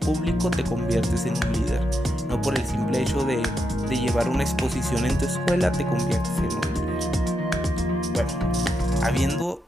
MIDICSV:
0, 0, Header, 1, 5, 480
1, 0, Start_track
1, 0, Tempo, 508475
1, 14, Time_signature, 4, 2, 24, 8
1, 8892, End_track
2, 0, Start_track
2, 0, Title_t, "Ambient pad"
2, 0, Program_c, 0, 92
2, 9, Note_on_c, 0, 73, 89
2, 10, Note_on_c, 0, 65, 70
2, 11, Note_on_c, 0, 58, 80
2, 1912, Note_off_c, 0, 73, 0
2, 1913, Note_off_c, 0, 58, 0
2, 1913, Note_off_c, 0, 65, 0
2, 1933, Note_on_c, 0, 63, 76
2, 1935, Note_on_c, 0, 56, 84
2, 1935, Note_on_c, 0, 70, 88
2, 3835, Note_off_c, 0, 63, 0
2, 3835, Note_off_c, 0, 70, 0
2, 3836, Note_off_c, 0, 56, 0
2, 3860, Note_on_c, 0, 73, 93
2, 3861, Note_on_c, 0, 65, 79
2, 3863, Note_on_c, 0, 56, 78
2, 5758, Note_off_c, 0, 73, 0
2, 5760, Note_off_c, 0, 56, 0
2, 5777, Note_on_c, 0, 58, 78
2, 5782, Note_on_c, 0, 75, 96
2, 7679, Note_off_c, 0, 75, 0
2, 7698, Note_on_c, 0, 73, 87
2, 8892, Note_off_c, 0, 58, 0
2, 8892, Note_off_c, 0, 65, 0
2, 8892, Note_off_c, 0, 73, 0
2, 8892, End_track
3, 0, Start_track
3, 0, Title_t, "Harp"
3, 0, Program_c, 1, 46
3, 0, Note_on_c, 1, 58, 79
3, 15, Note_on_c, 1, 53, 67
3, 136, Note_off_c, 1, 58, 0
3, 140, Note_on_c, 1, 58, 71
3, 249, Note_off_c, 1, 53, 0
3, 261, Note_on_c, 1, 53, 69
3, 503, Note_on_c, 1, 49, 72
3, 542, Note_off_c, 1, 53, 0
3, 738, Note_on_c, 1, 53, 75
3, 976, Note_off_c, 1, 58, 0
3, 980, Note_on_c, 1, 58, 76
3, 1080, Note_off_c, 1, 53, 0
3, 1091, Note_on_c, 1, 53, 67
3, 1202, Note_off_c, 1, 49, 0
3, 1214, Note_on_c, 1, 49, 66
3, 1262, Note_off_c, 1, 53, 0
3, 1459, Note_on_c, 1, 53, 80
3, 1572, Note_off_c, 1, 58, 0
3, 1576, Note_on_c, 1, 58, 67
3, 1688, Note_off_c, 1, 53, 0
3, 1699, Note_on_c, 1, 53, 69
3, 1932, Note_on_c, 1, 51, 73
3, 1982, Note_off_c, 1, 49, 0
3, 1982, Note_off_c, 1, 53, 0
3, 2174, Note_on_c, 1, 56, 68
3, 2411, Note_off_c, 1, 58, 0
3, 2415, Note_on_c, 1, 58, 70
3, 2520, Note_off_c, 1, 56, 0
3, 2531, Note_on_c, 1, 56, 73
3, 2642, Note_off_c, 1, 51, 0
3, 2653, Note_on_c, 1, 51, 72
3, 2702, Note_off_c, 1, 56, 0
3, 2894, Note_on_c, 1, 56, 78
3, 3015, Note_off_c, 1, 58, 0
3, 3019, Note_on_c, 1, 58, 68
3, 3126, Note_off_c, 1, 56, 0
3, 3137, Note_on_c, 1, 56, 64
3, 3364, Note_off_c, 1, 51, 0
3, 3375, Note_on_c, 1, 51, 75
3, 3422, Note_off_c, 1, 56, 0
3, 3615, Note_on_c, 1, 56, 66
3, 3844, Note_off_c, 1, 56, 0
3, 3855, Note_on_c, 1, 56, 71
3, 3902, Note_off_c, 1, 51, 0
3, 3977, Note_on_c, 1, 53, 77
3, 4094, Note_on_c, 1, 49, 65
3, 4142, Note_off_c, 1, 53, 0
3, 4335, Note_on_c, 1, 53, 76
3, 4437, Note_off_c, 1, 56, 0
3, 4449, Note_on_c, 1, 56, 74
3, 4564, Note_off_c, 1, 53, 0
3, 4575, Note_on_c, 1, 53, 75
3, 4801, Note_off_c, 1, 49, 0
3, 4813, Note_on_c, 1, 49, 81
3, 4862, Note_off_c, 1, 53, 0
3, 5052, Note_on_c, 1, 53, 68
3, 5282, Note_off_c, 1, 56, 0
3, 5293, Note_on_c, 1, 56, 78
3, 5400, Note_off_c, 1, 53, 0
3, 5411, Note_on_c, 1, 53, 70
3, 5520, Note_off_c, 1, 49, 0
3, 5531, Note_on_c, 1, 49, 70
3, 5582, Note_off_c, 1, 53, 0
3, 5766, Note_on_c, 1, 53, 66
3, 5822, Note_off_c, 1, 49, 0
3, 5822, Note_off_c, 1, 56, 0
3, 5886, Note_off_c, 1, 58, 0
3, 5890, Note_on_c, 1, 58, 77
3, 5998, Note_off_c, 1, 53, 0
3, 6009, Note_on_c, 1, 53, 72
3, 6250, Note_on_c, 1, 51, 71
3, 6302, Note_off_c, 1, 53, 0
3, 6491, Note_on_c, 1, 53, 73
3, 6726, Note_off_c, 1, 58, 0
3, 6730, Note_on_c, 1, 58, 70
3, 6840, Note_off_c, 1, 53, 0
3, 6852, Note_on_c, 1, 53, 70
3, 6958, Note_off_c, 1, 51, 0
3, 6969, Note_on_c, 1, 51, 62
3, 7022, Note_off_c, 1, 53, 0
3, 7210, Note_on_c, 1, 53, 75
3, 7327, Note_off_c, 1, 58, 0
3, 7330, Note_on_c, 1, 58, 71
3, 7436, Note_off_c, 1, 53, 0
3, 7447, Note_on_c, 1, 53, 72
3, 7692, Note_on_c, 1, 49, 73
3, 7742, Note_off_c, 1, 51, 0
3, 7742, Note_off_c, 1, 53, 0
3, 7930, Note_on_c, 1, 53, 72
3, 8169, Note_off_c, 1, 58, 0
3, 8173, Note_on_c, 1, 58, 81
3, 8287, Note_off_c, 1, 53, 0
3, 8299, Note_on_c, 1, 53, 73
3, 8405, Note_off_c, 1, 49, 0
3, 8416, Note_on_c, 1, 49, 71
3, 8462, Note_off_c, 1, 53, 0
3, 8656, Note_on_c, 1, 53, 78
3, 8769, Note_off_c, 1, 58, 0
3, 8773, Note_on_c, 1, 58, 74
3, 8878, Note_off_c, 1, 53, 0
3, 8892, Note_off_c, 1, 49, 0
3, 8892, Note_off_c, 1, 58, 0
3, 8892, End_track
4, 0, Start_track
4, 0, Title_t, "Upright bass"
4, 0, Program_c, 2, 32
4, 252, Note_on_c, 2, 34, 95
4, 549, Note_off_c, 2, 34, 0
4, 614, Note_on_c, 2, 34, 94
4, 975, Note_off_c, 2, 34, 0
4, 975, Note_on_c, 2, 41, 80
4, 1054, Note_off_c, 2, 41, 0
4, 1334, Note_on_c, 2, 34, 94
4, 1494, Note_off_c, 2, 34, 0
4, 1582, Note_on_c, 2, 34, 77
4, 1874, Note_off_c, 2, 34, 0
4, 2174, Note_on_c, 2, 32, 90
4, 2470, Note_off_c, 2, 32, 0
4, 2537, Note_on_c, 2, 32, 87
4, 2892, Note_on_c, 2, 39, 75
4, 2907, Note_off_c, 2, 32, 0
4, 2973, Note_off_c, 2, 39, 0
4, 3258, Note_on_c, 2, 32, 85
4, 3415, Note_off_c, 2, 32, 0
4, 3493, Note_on_c, 2, 32, 78
4, 3789, Note_off_c, 2, 32, 0
4, 4095, Note_on_c, 2, 37, 94
4, 4390, Note_off_c, 2, 37, 0
4, 4452, Note_on_c, 2, 37, 94
4, 4813, Note_on_c, 2, 32, 79
4, 4827, Note_off_c, 2, 37, 0
4, 4894, Note_off_c, 2, 32, 0
4, 5168, Note_on_c, 2, 37, 89
4, 5331, Note_off_c, 2, 37, 0
4, 5412, Note_on_c, 2, 37, 80
4, 5709, Note_off_c, 2, 37, 0
4, 6018, Note_on_c, 2, 39, 91
4, 6312, Note_off_c, 2, 39, 0
4, 6376, Note_on_c, 2, 39, 86
4, 6736, Note_off_c, 2, 39, 0
4, 6736, Note_on_c, 2, 34, 81
4, 6815, Note_off_c, 2, 34, 0
4, 7098, Note_on_c, 2, 39, 90
4, 7256, Note_off_c, 2, 39, 0
4, 7342, Note_on_c, 2, 39, 84
4, 7634, Note_off_c, 2, 39, 0
4, 7935, Note_on_c, 2, 34, 99
4, 8230, Note_off_c, 2, 34, 0
4, 8297, Note_on_c, 2, 34, 93
4, 8652, Note_off_c, 2, 34, 0
4, 8652, Note_on_c, 2, 41, 85
4, 8733, Note_off_c, 2, 41, 0
4, 8892, End_track
5, 0, Start_track
5, 0, Title_t, "Drums"
5, 15, Note_on_c, 9, 36, 103
5, 19, Note_on_c, 9, 46, 56
5, 20, Note_on_c, 9, 82, 53
5, 109, Note_off_c, 9, 36, 0
5, 114, Note_off_c, 9, 46, 0
5, 114, Note_off_c, 9, 82, 0
5, 136, Note_on_c, 9, 46, 39
5, 137, Note_on_c, 9, 82, 32
5, 231, Note_off_c, 9, 46, 0
5, 231, Note_off_c, 9, 82, 0
5, 380, Note_on_c, 9, 46, 30
5, 380, Note_on_c, 9, 82, 69
5, 474, Note_off_c, 9, 46, 0
5, 475, Note_off_c, 9, 82, 0
5, 495, Note_on_c, 9, 36, 100
5, 498, Note_on_c, 9, 26, 70
5, 498, Note_on_c, 9, 46, 59
5, 499, Note_on_c, 9, 82, 52
5, 590, Note_off_c, 9, 36, 0
5, 593, Note_off_c, 9, 26, 0
5, 593, Note_off_c, 9, 46, 0
5, 593, Note_off_c, 9, 82, 0
5, 619, Note_on_c, 9, 46, 35
5, 619, Note_on_c, 9, 82, 30
5, 713, Note_off_c, 9, 46, 0
5, 714, Note_off_c, 9, 82, 0
5, 860, Note_on_c, 9, 82, 63
5, 954, Note_off_c, 9, 82, 0
5, 975, Note_on_c, 9, 36, 108
5, 979, Note_on_c, 9, 46, 56
5, 979, Note_on_c, 9, 82, 49
5, 1069, Note_off_c, 9, 36, 0
5, 1073, Note_off_c, 9, 46, 0
5, 1074, Note_off_c, 9, 82, 0
5, 1102, Note_on_c, 9, 46, 42
5, 1103, Note_on_c, 9, 82, 36
5, 1197, Note_off_c, 9, 46, 0
5, 1197, Note_off_c, 9, 82, 0
5, 1275, Note_on_c, 9, 82, 63
5, 1339, Note_on_c, 9, 26, 77
5, 1339, Note_on_c, 9, 46, 28
5, 1370, Note_off_c, 9, 82, 0
5, 1434, Note_off_c, 9, 26, 0
5, 1434, Note_off_c, 9, 46, 0
5, 1455, Note_on_c, 9, 36, 106
5, 1457, Note_on_c, 9, 46, 61
5, 1457, Note_on_c, 9, 82, 60
5, 1549, Note_off_c, 9, 36, 0
5, 1551, Note_off_c, 9, 46, 0
5, 1552, Note_off_c, 9, 82, 0
5, 1578, Note_on_c, 9, 46, 41
5, 1578, Note_on_c, 9, 82, 33
5, 1672, Note_off_c, 9, 46, 0
5, 1672, Note_off_c, 9, 82, 0
5, 1816, Note_on_c, 9, 82, 62
5, 1910, Note_off_c, 9, 82, 0
5, 1935, Note_on_c, 9, 36, 98
5, 1940, Note_on_c, 9, 46, 58
5, 1940, Note_on_c, 9, 82, 52
5, 2030, Note_off_c, 9, 36, 0
5, 2035, Note_off_c, 9, 46, 0
5, 2035, Note_off_c, 9, 82, 0
5, 2060, Note_on_c, 9, 46, 42
5, 2155, Note_off_c, 9, 46, 0
5, 2298, Note_on_c, 9, 46, 27
5, 2299, Note_on_c, 9, 82, 65
5, 2393, Note_off_c, 9, 46, 0
5, 2393, Note_off_c, 9, 82, 0
5, 2413, Note_on_c, 9, 36, 100
5, 2417, Note_on_c, 9, 26, 71
5, 2417, Note_on_c, 9, 46, 54
5, 2417, Note_on_c, 9, 82, 49
5, 2508, Note_off_c, 9, 36, 0
5, 2511, Note_off_c, 9, 26, 0
5, 2511, Note_off_c, 9, 46, 0
5, 2511, Note_off_c, 9, 82, 0
5, 2536, Note_on_c, 9, 46, 37
5, 2536, Note_on_c, 9, 82, 30
5, 2630, Note_off_c, 9, 46, 0
5, 2630, Note_off_c, 9, 82, 0
5, 2774, Note_on_c, 9, 82, 63
5, 2868, Note_off_c, 9, 82, 0
5, 2892, Note_on_c, 9, 36, 96
5, 2893, Note_on_c, 9, 46, 53
5, 2893, Note_on_c, 9, 82, 54
5, 2987, Note_off_c, 9, 36, 0
5, 2987, Note_off_c, 9, 46, 0
5, 2988, Note_off_c, 9, 82, 0
5, 3015, Note_on_c, 9, 82, 33
5, 3110, Note_off_c, 9, 82, 0
5, 3252, Note_on_c, 9, 26, 72
5, 3252, Note_on_c, 9, 46, 27
5, 3252, Note_on_c, 9, 82, 63
5, 3346, Note_off_c, 9, 26, 0
5, 3346, Note_off_c, 9, 46, 0
5, 3346, Note_off_c, 9, 82, 0
5, 3370, Note_on_c, 9, 46, 64
5, 3370, Note_on_c, 9, 82, 55
5, 3372, Note_on_c, 9, 36, 102
5, 3464, Note_off_c, 9, 46, 0
5, 3464, Note_off_c, 9, 82, 0
5, 3466, Note_off_c, 9, 36, 0
5, 3489, Note_on_c, 9, 46, 39
5, 3489, Note_on_c, 9, 82, 15
5, 3570, Note_off_c, 9, 82, 0
5, 3570, Note_on_c, 9, 82, 21
5, 3583, Note_off_c, 9, 46, 0
5, 3650, Note_off_c, 9, 82, 0
5, 3650, Note_on_c, 9, 82, 23
5, 3725, Note_off_c, 9, 82, 0
5, 3725, Note_on_c, 9, 82, 62
5, 3820, Note_off_c, 9, 82, 0
5, 3849, Note_on_c, 9, 46, 57
5, 3849, Note_on_c, 9, 82, 51
5, 3851, Note_on_c, 9, 36, 98
5, 3943, Note_off_c, 9, 46, 0
5, 3944, Note_off_c, 9, 82, 0
5, 3946, Note_off_c, 9, 36, 0
5, 3969, Note_on_c, 9, 46, 41
5, 3970, Note_on_c, 9, 82, 33
5, 4064, Note_off_c, 9, 46, 0
5, 4064, Note_off_c, 9, 82, 0
5, 4209, Note_on_c, 9, 46, 28
5, 4210, Note_on_c, 9, 82, 62
5, 4304, Note_off_c, 9, 46, 0
5, 4304, Note_off_c, 9, 82, 0
5, 4331, Note_on_c, 9, 26, 73
5, 4331, Note_on_c, 9, 46, 57
5, 4331, Note_on_c, 9, 82, 52
5, 4332, Note_on_c, 9, 36, 96
5, 4425, Note_off_c, 9, 26, 0
5, 4425, Note_off_c, 9, 46, 0
5, 4425, Note_off_c, 9, 82, 0
5, 4426, Note_off_c, 9, 36, 0
5, 4450, Note_on_c, 9, 46, 38
5, 4451, Note_on_c, 9, 82, 29
5, 4545, Note_off_c, 9, 46, 0
5, 4545, Note_off_c, 9, 82, 0
5, 4689, Note_on_c, 9, 82, 63
5, 4784, Note_off_c, 9, 82, 0
5, 4811, Note_on_c, 9, 36, 106
5, 4811, Note_on_c, 9, 46, 58
5, 4811, Note_on_c, 9, 82, 48
5, 4905, Note_off_c, 9, 46, 0
5, 4905, Note_off_c, 9, 82, 0
5, 4906, Note_off_c, 9, 36, 0
5, 4933, Note_on_c, 9, 46, 41
5, 4933, Note_on_c, 9, 82, 30
5, 5027, Note_off_c, 9, 46, 0
5, 5027, Note_off_c, 9, 82, 0
5, 5174, Note_on_c, 9, 26, 67
5, 5174, Note_on_c, 9, 46, 27
5, 5174, Note_on_c, 9, 82, 60
5, 5268, Note_off_c, 9, 26, 0
5, 5268, Note_off_c, 9, 46, 0
5, 5269, Note_off_c, 9, 82, 0
5, 5292, Note_on_c, 9, 36, 99
5, 5296, Note_on_c, 9, 46, 57
5, 5297, Note_on_c, 9, 82, 55
5, 5386, Note_off_c, 9, 36, 0
5, 5391, Note_off_c, 9, 46, 0
5, 5391, Note_off_c, 9, 82, 0
5, 5415, Note_on_c, 9, 46, 38
5, 5416, Note_on_c, 9, 82, 33
5, 5510, Note_off_c, 9, 46, 0
5, 5510, Note_off_c, 9, 82, 0
5, 5657, Note_on_c, 9, 82, 60
5, 5751, Note_off_c, 9, 82, 0
5, 5772, Note_on_c, 9, 36, 94
5, 5778, Note_on_c, 9, 46, 63
5, 5778, Note_on_c, 9, 82, 47
5, 5866, Note_off_c, 9, 36, 0
5, 5872, Note_off_c, 9, 46, 0
5, 5873, Note_off_c, 9, 82, 0
5, 5897, Note_on_c, 9, 46, 42
5, 5897, Note_on_c, 9, 82, 30
5, 5991, Note_off_c, 9, 46, 0
5, 5992, Note_off_c, 9, 82, 0
5, 6140, Note_on_c, 9, 46, 30
5, 6140, Note_on_c, 9, 82, 66
5, 6234, Note_off_c, 9, 46, 0
5, 6234, Note_off_c, 9, 82, 0
5, 6254, Note_on_c, 9, 36, 88
5, 6258, Note_on_c, 9, 26, 69
5, 6258, Note_on_c, 9, 46, 61
5, 6258, Note_on_c, 9, 82, 50
5, 6349, Note_off_c, 9, 36, 0
5, 6352, Note_off_c, 9, 26, 0
5, 6352, Note_off_c, 9, 46, 0
5, 6353, Note_off_c, 9, 82, 0
5, 6377, Note_on_c, 9, 46, 42
5, 6471, Note_off_c, 9, 46, 0
5, 6619, Note_on_c, 9, 82, 68
5, 6714, Note_off_c, 9, 82, 0
5, 6734, Note_on_c, 9, 36, 96
5, 6738, Note_on_c, 9, 46, 61
5, 6739, Note_on_c, 9, 82, 49
5, 6829, Note_off_c, 9, 36, 0
5, 6833, Note_off_c, 9, 46, 0
5, 6833, Note_off_c, 9, 82, 0
5, 6860, Note_on_c, 9, 46, 42
5, 6861, Note_on_c, 9, 82, 31
5, 6955, Note_off_c, 9, 46, 0
5, 6955, Note_off_c, 9, 82, 0
5, 7103, Note_on_c, 9, 26, 74
5, 7103, Note_on_c, 9, 46, 27
5, 7103, Note_on_c, 9, 82, 57
5, 7197, Note_off_c, 9, 26, 0
5, 7197, Note_off_c, 9, 46, 0
5, 7197, Note_off_c, 9, 82, 0
5, 7213, Note_on_c, 9, 36, 97
5, 7221, Note_on_c, 9, 46, 64
5, 7221, Note_on_c, 9, 82, 55
5, 7308, Note_off_c, 9, 36, 0
5, 7315, Note_off_c, 9, 46, 0
5, 7316, Note_off_c, 9, 82, 0
5, 7343, Note_on_c, 9, 46, 43
5, 7343, Note_on_c, 9, 82, 31
5, 7437, Note_off_c, 9, 46, 0
5, 7438, Note_off_c, 9, 82, 0
5, 7583, Note_on_c, 9, 82, 59
5, 7677, Note_off_c, 9, 82, 0
5, 7693, Note_on_c, 9, 36, 91
5, 7704, Note_on_c, 9, 46, 67
5, 7704, Note_on_c, 9, 82, 47
5, 7788, Note_off_c, 9, 36, 0
5, 7798, Note_off_c, 9, 46, 0
5, 7798, Note_off_c, 9, 82, 0
5, 7824, Note_on_c, 9, 46, 44
5, 7824, Note_on_c, 9, 82, 29
5, 7918, Note_off_c, 9, 46, 0
5, 7918, Note_off_c, 9, 82, 0
5, 8062, Note_on_c, 9, 46, 30
5, 8062, Note_on_c, 9, 82, 60
5, 8103, Note_off_c, 9, 82, 0
5, 8103, Note_on_c, 9, 82, 48
5, 8144, Note_off_c, 9, 82, 0
5, 8144, Note_on_c, 9, 82, 40
5, 8156, Note_off_c, 9, 46, 0
5, 8173, Note_on_c, 9, 36, 95
5, 8184, Note_off_c, 9, 82, 0
5, 8184, Note_on_c, 9, 26, 66
5, 8184, Note_on_c, 9, 46, 63
5, 8184, Note_on_c, 9, 82, 48
5, 8266, Note_off_c, 9, 82, 0
5, 8266, Note_on_c, 9, 82, 21
5, 8268, Note_off_c, 9, 36, 0
5, 8278, Note_off_c, 9, 26, 0
5, 8278, Note_off_c, 9, 46, 0
5, 8307, Note_off_c, 9, 82, 0
5, 8307, Note_on_c, 9, 46, 18
5, 8307, Note_on_c, 9, 82, 27
5, 8345, Note_off_c, 9, 46, 0
5, 8345, Note_on_c, 9, 46, 21
5, 8382, Note_off_c, 9, 46, 0
5, 8382, Note_on_c, 9, 46, 26
5, 8402, Note_off_c, 9, 82, 0
5, 8419, Note_off_c, 9, 46, 0
5, 8419, Note_on_c, 9, 46, 30
5, 8460, Note_off_c, 9, 46, 0
5, 8460, Note_on_c, 9, 46, 35
5, 8499, Note_off_c, 9, 46, 0
5, 8499, Note_on_c, 9, 46, 39
5, 8538, Note_on_c, 9, 82, 66
5, 8593, Note_off_c, 9, 46, 0
5, 8633, Note_off_c, 9, 82, 0
5, 8652, Note_on_c, 9, 36, 101
5, 8659, Note_on_c, 9, 46, 61
5, 8660, Note_on_c, 9, 82, 48
5, 8747, Note_off_c, 9, 36, 0
5, 8754, Note_off_c, 9, 46, 0
5, 8754, Note_off_c, 9, 82, 0
5, 8778, Note_on_c, 9, 46, 46
5, 8779, Note_on_c, 9, 82, 30
5, 8873, Note_off_c, 9, 46, 0
5, 8873, Note_off_c, 9, 82, 0
5, 8892, End_track
0, 0, End_of_file